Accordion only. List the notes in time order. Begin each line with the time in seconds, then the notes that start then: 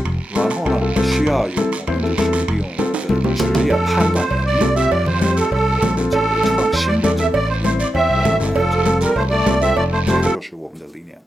3.70 A4
4.16 C5
4.46 D5
4.76 E5
4.91 D5
5.07 C5
5.22 C5
5.36 A4
5.53 A4
6.13 A4
6.74 C5
6.88 D5
7.04 D5
7.20 E5
7.34 D5
7.49 C5
7.64 C5
7.80 D5
7.95 E5
8.55 A4
9.00 A#4
9.16 C5
9.30 D5
9.62 E5
9.76 D5
9.92 C5
10.08 C5
10.23 A4